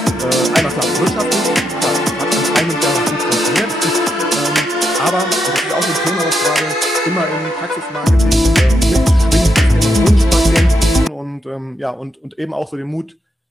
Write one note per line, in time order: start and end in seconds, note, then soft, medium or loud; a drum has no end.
0.00 riser medium
0.07 7.03 D3 medium
0.07 0.10 D4 medium
0.07 7.03 D4 medium
0.07 0.72 F4 medium
0.07 7.03 F4 medium
0.07 7.03 A4 medium
0.07 kick loud
0.07 shaker medium
0.20 0.25 B4 medium
0.20 shaker soft
0.32 0.40 D2 medium
0.32 0.40 A3 loud
0.32 open hi-hat loud
0.32 shaker medium
0.45 0.52 D2 medium
0.45 0.50 B4 medium
0.45 shaker soft
0.57 0.62 A4 medium
0.57 kick loud
0.57 clap loud
0.57 shaker medium
0.70 0.75 A4 medium
0.70 shaker soft
0.82 0.90 D2 medium
0.82 1.05 F4 medium
0.82 0.85 B4 medium
0.82 open hi-hat medium
0.82 shaker medium
0.95 1.02 D2 medium
0.95 1.00 F4 medium
0.95 shaker soft
1.07 1.10 D4 medium
1.07 1.72 F4 loud
1.07 kick loud
1.07 shaker medium
1.20 1.25 B4 loud
1.20 shaker soft
1.32 1.40 D2 loud
1.32 1.40 A3 loud
1.32 open hi-hat loud
1.32 shaker medium
1.45 1.52 D2 medium
1.45 1.50 B4 medium
1.45 shaker soft
1.57 1.62 A4 medium
1.57 kick loud
1.57 clap loud
1.57 shaker medium
1.70 1.77 D2 medium
1.70 1.75 A4 medium
1.70 shaker soft
1.82 2.05 F4 medium
1.82 1.85 B4 medium
1.82 open hi-hat medium
1.82 shaker medium
1.95 2.02 D2 medium
1.95 2.00 F4 medium
1.95 shaker soft
2.07 2.10 D4 medium
2.07 2.72 F4 loud
2.07 kick loud
2.07 shaker medium
2.20 2.25 B4 loud
2.20 shaker soft
2.32 2.40 D2 medium
2.32 2.40 A3 loud
2.32 open hi-hat loud
2.32 shaker medium
2.45 2.52 D2 medium
2.45 2.50 B4 medium
2.45 shaker soft
2.57 2.62 A4 medium
2.57 kick loud
2.57 clap loud
2.57 shaker medium
2.70 2.75 A4 medium
2.70 shaker soft
2.82 2.90 D2 medium
2.82 3.05 F4 medium
2.82 2.85 B4 medium
2.82 open hi-hat medium
2.82 shaker medium
2.95 3.02 D2 medium
2.95 3.00 F4 medium
2.95 shaker soft
3.07 3.10 D4 medium
3.07 kick loud
3.07 shaker medium
3.20 3.25 B4 loud
3.20 shaker soft
3.32 3.40 D2 loud
3.32 3.40 A3 loud
3.32 open hi-hat loud
3.32 shaker medium
3.45 3.52 D2 medium
3.45 3.50 B4 medium
3.45 shaker soft
3.57 3.62 A4 medium
3.57 kick loud
3.57 clap loud
3.57 shaker medium
3.70 3.77 D2 medium
3.70 3.75 A4 medium
3.70 shaker soft
3.82 4.05 F4 medium
3.82 3.85 B4 medium
3.82 open hi-hat medium
3.82 shaker medium
3.95 4.02 D2 medium
3.95 4.00 F4 medium
3.95 shaker soft
4.07 4.10 D4 medium
4.07 kick loud
4.07 shaker medium
4.20 4.25 B4 loud
4.20 shaker soft
4.32 4.40 D2 medium
4.32 4.40 A3 loud
4.32 open hi-hat loud
4.32 shaker medium
4.45 4.52 D2 medium
4.45 4.50 B4 medium
4.45 shaker soft
4.57 4.60 D4 medium
4.57 5.05 F4 loud
4.57 kick loud
4.57 clap loud
4.57 shaker medium
4.70 4.75 B4 loud
4.70 shaker soft
4.82 4.90 D2 medium
4.82 4.90 A3 loud
4.82 open hi-hat medium
4.82 shaker medium
4.95 5.02 D2 medium
4.95 5.00 B4 medium
4.95 shaker soft
5.07 5.10 D4 medium
5.07 5.55 F4 loud
5.07 kick loud
5.07 shaker medium
5.20 5.25 B4 loud
5.20 shaker soft
5.32 5.39 D2 medium
5.32 5.40 A3 loud
5.32 open hi-hat loud
5.32 shaker medium
5.45 5.52 D2 medium
5.45 5.50 B4 medium
5.45 shaker soft
5.57 5.60 D4 medium
5.57 kick loud
5.57 clap loud
5.57 shaker medium
5.70 5.77 D2 medium
5.70 5.75 B4 loud
5.70 shaker soft
5.82 5.90 A3 loud
5.82 open hi-hat medium
5.82 shaker medium
5.95 6.02 D2 medium
5.95 6.00 B4 medium
5.95 shaker soft
6.07 6.10 D4 medium
6.07 6.30 F4 loud
6.07 kick loud
6.07 shaker medium
6.20 6.25 B4 loud
6.20 shaker soft
6.32 6.39 D2 medium
6.32 6.35 D4 medium
6.32 6.55 F4 loud
6.32 open hi-hat loud
6.32 shaker medium
6.45 6.52 D2 medium
6.45 6.50 B4 loud
6.45 shaker soft
6.57 6.60 D4 medium
6.57 6.80 F4 loud
6.57 kick loud
6.57 clap loud
6.57 shaker medium
6.70 6.75 B4 loud
6.70 shaker soft
6.82 6.89 D2 loud
6.82 6.85 D4 medium
6.82 7.05 F4 loud
6.82 open hi-hat medium
6.82 shaker medium
6.95 7.02 D2 medium
6.95 7.00 B4 loud
6.95 shaker soft
7.07 7.10 D4 medium
7.20 7.25 B4 loud
7.32 7.35 D4 medium
7.45 7.50 B4 loud
7.57 7.60 D4 medium
7.70 7.75 B4 loud
7.82 7.85 D4 medium
7.95 8.00 B4 loud
8.07 11.08 A3 medium
8.07 8.12 A3 medium
8.07 11.08 C4 medium
8.07 8.72 E4 loud
8.07 11.08 E4 loud
8.07 8.12 A4 medium
8.07 kick loud
8.07 shaker medium
8.20 8.23 A3 medium
8.20 8.23 A4 medium
8.20 shaker medium
8.32 8.40 A1 medium
8.32 8.37 E4 medium
8.32 8.37 E5 medium
8.32 open hi-hat loud
8.32 shaker medium
8.45 8.52 A1 medium
8.45 8.50 E3 medium
8.45 8.50 E4 medium
8.45 shaker soft
8.57 8.60 E4 loud
8.57 8.60 E5 medium
8.57 kick loud
8.57 clap loud
8.57 shaker medium
8.70 8.73 A3 medium
8.70 8.73 A4 medium
8.70 shaker soft
8.82 8.90 A1 medium
8.82 9.47 E4 loud
8.82 8.90 E4 medium
8.82 8.90 E5 medium
8.82 open hi-hat medium
8.82 shaker medium
8.95 9.02 A1 medium
8.95 9.00 C4 medium
8.95 9.00 C5 medium
8.95 shaker soft
9.07 9.12 E4 medium
9.07 9.12 E5 medium
9.07 kick loud
9.07 shaker medium
9.20 9.23 A3 medium
9.20 9.23 A4 medium
9.20 shaker soft
9.32 9.40 A1 medium
9.32 9.37 E4 medium
9.32 9.37 E5 medium
9.32 open hi-hat loud
9.32 shaker medium
9.45 9.52 A1 medium
9.45 9.50 E3 medium
9.45 9.50 E4 medium
9.45 shaker soft
9.57 9.62 C4 loud
9.57 10.97 E4 loud
9.57 9.62 C5 medium
9.57 kick loud
9.57 clap loud
9.57 shaker medium
9.70 9.96 A2 medium
9.70 9.73 A3 medium
9.70 9.73 A4 medium
9.70 shaker soft
9.82 9.87 A3 medium
9.82 9.87 A4 medium
9.82 open hi-hat medium
9.82 shaker medium
9.95 10.02 A1 medium
9.95 10.00 G#3 medium
9.95 10.00 G#4 medium
9.95 shaker soft
10.07 10.12 A3 medium
10.07 10.12 A4 medium
10.07 kick loud
10.07 shaker medium
10.20 10.23 A3 medium
10.20 10.23 A4 medium
10.20 shaker soft
10.32 10.40 A1 medium
10.32 10.37 E4 medium
10.32 10.37 E5 medium
10.32 open hi-hat loud
10.32 shaker medium
10.45 10.52 A1 medium
10.45 10.50 E3 medium
10.45 10.50 E4 medium
10.45 shaker soft
10.57 10.60 E4 loud
10.57 10.60 E5 medium
10.57 kick loud
10.57 clap loud
10.57 shaker medium
10.70 10.73 A3 medium
10.70 10.73 A4 medium
10.70 shaker soft
10.82 10.90 A1 medium
10.82 10.90 E4 medium
10.82 10.90 E5 medium
10.82 open hi-hat loud
10.82 shaker medium
10.95 11.02 A1 medium
10.95 11.00 C4 medium
10.95 11.00 C5 medium
10.95 shaker soft